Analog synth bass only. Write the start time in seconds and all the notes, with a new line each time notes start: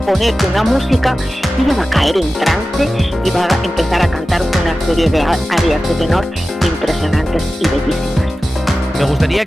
0.15 C2
0.41 C2
0.67 C2
0.79 C2
0.93 C2
1.05 C2
1.18 G1
1.44 C2
1.70 C2
1.96 A#1
2.22 A#1
2.48 A#1
2.74 A#1
2.86 A#2
2.99 A#1
3.12 A#1
3.25 A#1
3.51 A#2
3.77 A#1
4.03 F1
4.29 F1
4.55 F1
4.80 F1
4.93 F1
5.06 F1
5.19 F1
5.32 C2
5.58 F1
5.84 F1
6.10 F1
6.36 F1
6.62 F1
6.87 F1
7.00 F2
7.13 F1
7.26 F1
7.39 F1
7.65 F1
7.91 F1
8.17 C2
8.43 C2
8.68 C2
8.94 C2
9.07 C2
9.20 C2
9.33 C2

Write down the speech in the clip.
poner una música y ella va a caer en trance y va a empezar a cantar una serie de áreas de tenor impresionantes y bellísimas. Me gustaría